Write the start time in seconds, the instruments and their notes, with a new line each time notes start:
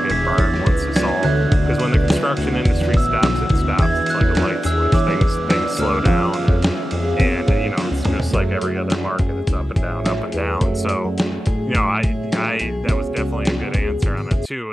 Already playing: steel-string acoustic guitar E3 B3 D4, ambient pad G#3 D4 E4, reed electric piano D4 E4 G#4 B4 E5
0.10 analog synth bass E1, steel-string acoustic guitar G#4, glockenspiel B6, ride
0.24 vibraphone C#5 E5
0.38 analog synth bass E2, steel-string acoustic guitar B3, vibraphone G#4 C#5, glockenspiel A6, kick, ride
0.54 snare
0.66 analog synth bass C#2, steel-string acoustic guitar D4, vibraphone G#4 B4, kick, ride
0.94 steel-string acoustic guitar B3, vibraphone B4 D5, glockenspiel G#6, snare, ride
1.21 analog synth bass D2, steel-string acoustic guitar D3, ambient pad E3 B3 F#4, reed electric piano D4 F#4 A4 B4, vibraphone A4 C#5, glockenspiel F#6, ride
1.26 reed electric piano E5
1.52 analog synth bass D2, steel-string acoustic guitar D3, vibraphone D5 F#5, kick, ride
1.79 steel-string acoustic guitar B3, ride
1.94 analog synth bass D2, vibraphone B4 D5, kick
2.08 steel-string acoustic guitar E4, vibraphone B4 E5, snare, ride
2.37 analog synth bass D2, steel-string acoustic guitar F#4, ride
2.52 vibraphone D5 F#5
2.65 analog synth bass E2, steel-string acoustic guitar B3, vibraphone B4 D5, kick, ride
2.81 snare
2.94 analog synth bass A1, steel-string acoustic guitar E4, vibraphone C#5 E5, glockenspiel E6, kick, ride
3.22 analog synth bass B1, steel-string acoustic guitar B3, glockenspiel E6, snare, ride
3.49 analog synth bass D2, steel-string acoustic guitar E4, kick, ride
3.77 analog synth bass E2, ambient pad D3 G#3 E4, steel-string acoustic guitar E3, reed electric piano D4 E4 G#4 B4, vibraphone B4 E5, kick, ride
3.82 reed electric piano E5, glockenspiel G#6
4.06 steel-string acoustic guitar B3, glockenspiel F#6, ride
4.21 analog synth bass E2, vibraphone A4 C#5, kick
4.35 steel-string acoustic guitar D4, vibraphone B4, snare, ride
4.63 analog synth bass E2, steel-string acoustic guitar G#4, glockenspiel E6, ride
4.80 vibraphone C#5 E5
4.92 analog synth bass E3, steel-string acoustic guitar B3, vibraphone G#4 C#5, glockenspiel D6, kick, ride
5.08 snare
5.21 analog synth bass E2, steel-string acoustic guitar D4, vibraphone G#4 B4, kick, ride
5.50 steel-string acoustic guitar B3, vibraphone B4 D5, glockenspiel E6, snare, ride
5.77 analog synth bass D2, steel-string acoustic guitar D4, vibraphone A4 C#5, glockenspiel F6, ride
6.03 analog synth bass F2, ambient pad C#3 B3 F4, steel-string acoustic guitar F3, reed electric piano C#4 F4 G#4 B4, vibraphone C#5 F5, kick, ride
6.09 reed electric piano F5
6.34 steel-string acoustic guitar B3, ride
6.48 analog synth bass F2, vibraphone A4 C#5, kick
6.62 steel-string acoustic guitar C#4, vibraphone E5, snare, ride
6.91 analog synth bass F2, steel-string acoustic guitar G#4, ride
7.05 vibraphone C#5 F5
7.20 analog synth bass F2, steel-string acoustic guitar B3, vibraphone G#4 C#5, kick, ride
7.46 analog synth bass G#2, steel-string acoustic guitar C#4, vibraphone C#5 F5, kick, ride
7.77 steel-string acoustic guitar B3, snare, ride
7.91 analog synth bass C#2
8.05 analog synth bass D2, steel-string acoustic guitar C#4, mid tom, ride
8.20 analog synth bass F2, floor tom
8.31 analog synth bass F#2, steel-string acoustic guitar F#3, reed electric piano A3 F#4 G#4, vibraphone A4 C#5, kick, closed hi-hat
8.36 reed electric piano E5
8.61 analog synth bass F#2, steel-string acoustic guitar E4, closed hi-hat
8.75 vibraphone D5 F#5
8.90 steel-string acoustic guitar A3, snare, closed hi-hat
9.19 analog synth bass F#2, steel-string acoustic guitar G#4, kick, closed hi-hat
9.47 analog synth bass C#2, steel-string acoustic guitar E4, kick, closed hi-hat
9.76 analog synth bass A1, steel-string acoustic guitar G#4, vibraphone C#5 E5, kick, closed hi-hat
10.04 steel-string acoustic guitar A3, vibraphone C#5 E5, snare, closed hi-hat
10.32 analog synth bass E2, steel-string acoustic guitar G#4, vibraphone G#4 B4, closed hi-hat
10.59 analog synth bass F#2, steel-string acoustic guitar F#3, reed electric piano A3 F#4 G#4, vibraphone A4 C#5, kick, closed hi-hat
10.64 reed electric piano E5
10.89 steel-string acoustic guitar E4, closed hi-hat
11.04 analog synth bass F#2, vibraphone D5 F#5
11.18 steel-string acoustic guitar A3, snare, closed hi-hat
11.46 analog synth bass A2, steel-string acoustic guitar G#4, kick, closed hi-hat
11.75 steel-string acoustic guitar E4, kick, closed hi-hat
12.03 steel-string acoustic guitar G#4, vibraphone C#5 E5, kick, closed hi-hat
12.31 steel-string acoustic guitar A3, snare, closed hi-hat
12.59 analog synth bass B1, steel-string acoustic guitar G#4, closed hi-hat
12.86 analog synth bass C#2, steel-string acoustic guitar C#3, reed electric piano B3 F#4 G#4, vibraphone G#4 C#5, kick, closed hi-hat
12.91 reed electric piano C#5
13.16 analog synth bass C#2, steel-string acoustic guitar F#4, closed hi-hat
13.32 vibraphone D5 F#5
13.45 steel-string acoustic guitar B3, snare, closed hi-hat
13.74 analog synth bass C#2, steel-string acoustic guitar G#4, kick, closed hi-hat
14.02 analog synth bass G#1, steel-string acoustic guitar E4, kick, closed hi-hat
14.17 steel-string acoustic guitar F#4
14.31 analog synth bass F#1, steel-string acoustic guitar G#4, vibraphone C#5 E5, kick, closed hi-hat